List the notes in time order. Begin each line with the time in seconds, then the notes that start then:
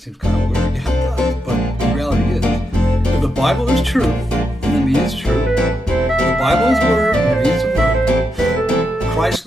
0.23 F1 F3 C4 D4 A4
0.55 F3 C4 D4 A4
0.85 C2 F3 C4 D4 A4
1.18 F3 C4 D4 A4
1.48 A#1 D3 F3 G#3 A#3 D4 F4 G#4 A#4
1.79 D3 F3 G#3 A#3 D4 F4 G#4 A#4
2.10 F1 D3 F3 G#3 A#3 D4 F4 G#4 A#4
2.42 D3 F3 G#3 A#3 D4 F4 G#4 A#4
2.73 F1 F3 C4 D4 A4
3.05 F3 C4 D4 A4
3.36 C2 F3 C4 D4 A4
3.68 F3 C4 D4 A4
3.98 A#1 D3 F3 G#3 A#3 D4 F4 G#4 A#4
4.31 D3 F3 G#3 A#3 D4 F4 G#4 A#4
4.62 F1 D3 F3 G#3 A#3 D4 F4 G#4 A#4
4.94 D3 F3 G#3 A#3 D4 F4 G#4 A#4
5.25 A1 E3 G3 C4 E4 A4
5.46 B4
5.57 E3 G3 C4 E4 A4
5.87 E1 E3 G3 C4 E4 A4 C5
6.09 E5
6.18 E3 G3 C4 E4 A4
6.40 F5
6.49 D2 D3 F3 C4 D4 A4
6.71 E5
6.80 D3 F3 C4 D4 A4
7.12 A1 D3 F3 C4 D4 A4 D5
7.33 C5
7.44 D3 F3 C4 D4 A4
7.75 A1 E3 G3 C4 E4 A4 E5
7.94 C5
8.07 E3 G3 C4 E4 A4
8.38 E1 E3 G3 C4 E4 A4 B4
8.57 A4
8.69 E3 G3 C4 E4 A4
9.01 A1 E3 G3 C4 E4 A4
9.31 E3 G3 C4 E4 A4